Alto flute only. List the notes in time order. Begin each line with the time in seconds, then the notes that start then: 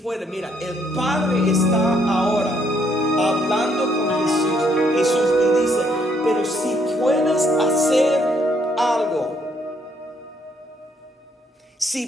0.29 G#4
1.48 F#4
1.85 F4
2.58 D#4
3.37 F#4
4.55 A#4
4.94 B4
6.54 D#5